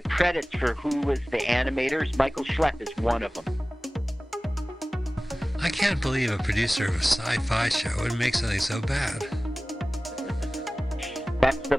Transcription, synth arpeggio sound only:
X:1
M:4/4
L:1/16
Q:"Swing 16ths" 1/4=123
K:Ebdor
V:1 name="Synth arpeggio sound"
E E G E G E E D B E E A E E G E | G E E D B E E A E E G E G E E D | B E E A E E G E G E E D B E E A | E E G E G E E D B E E E D E D E |
E E F E F E E D B E E A E E F E | F E E D B E E A E E F E F E E D |]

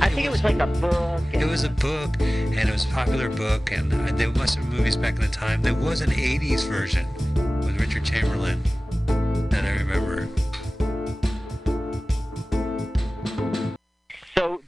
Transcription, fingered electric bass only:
X:1
M:4/4
L:1/16
Q:"Swing 16ths" 1/4=70
K:Dm
V:1 name="Fingered electric bass" clef=bass
z D,, C,,2 D,,2 B,,,2 z A,,, A,,,2 C,,2 z2 | z D,, C,,2 D,,2 B,,,2 z A,,, A,,,2 C,,2 z2 | z D,, C,,2 D,,2 B,,,2 z A,,, A,,,2 C,,2 z2 | z16 |]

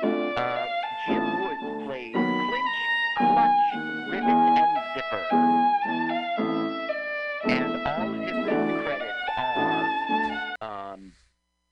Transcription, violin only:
X:1
M:4/4
L:1/8
Q:1/4=113
K:Ddor
V:1 name="Violin"
d2 f a4 z | b2 _b2 ^g2 ^f2 | ^g2 e2 g2 a f | e2 d2 e3 e |
d2 ^f a3 a f |]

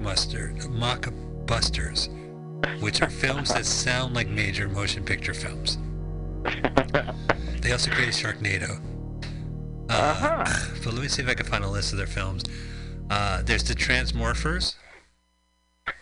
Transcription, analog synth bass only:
X:1
M:4/4
L:1/16
Q:"Swing 16ths" 1/4=82
K:Ebm
V:1 name="Analog synth bass" clef=bass
G,,,3 E,,,4- E,,, B,,,2 A,,, z4 z | E,,,3 E,,,6- E,,, E,,,4 G,,,2- | G,,,3 E,,,4- E,,, B,,,2 A,,, z4 z | E,,,3 E,,,6- E,,, E,,,4 G,,,2- |
G,,,3 E,,,4- E,,, B,,,3 B,,,3 B,,,2 |]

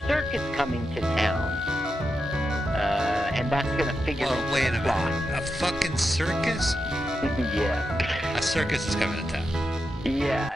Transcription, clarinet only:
X:1
M:4/4
L:1/16
Q:1/4=183
K:C#phr
V:1 name="Clarinet"
c6 z6 e4 | f6 e2 d2 c4 f2 | e4 c2 c2 e4 c3 z | z4 c4 f2 e2 c4 |
c6 z6 e4 | f6 e2 d2 c4 f2 | e4 e2 c2 B4 G3 z | z16 |]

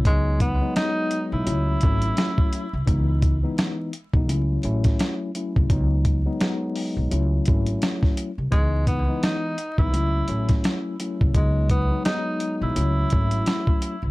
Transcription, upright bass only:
X:1
M:4/4
L:1/16
Q:"Swing 16ths" 1/4=85
K:Bmix
V:1 name="Upright bass" clef=bass
C,,4 z3 B,,, C,,2 G,,,2 z3 ^B,,, | C,,4 z3 B,,, C,,2 A,,,2 z3 ^B,,, | C,,4 z3 B,,, C,,2 G,,,2 z3 ^B,,, | C,,4 z3 B,,, C,,2 A,,,2 z3 ^B,,, |
C,,4 z3 B,,, C,,2 G,,,2 z3 ^B,,, |]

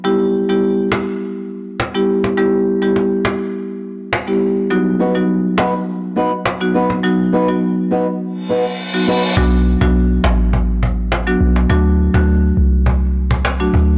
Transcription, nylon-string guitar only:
X:1
M:4/4
L:1/8
Q:1/4=103
K:Em
V:1 name="Nylon-string guitar"
z8 | z8 | z [B,^DFB] z [B,DFB] z [B,DFB] z [B,DFB] | z [B,^DFB] z [B,DFB] z [B,DFB] z [B,DFB] |
[K:Bphr] z8 | z8 |]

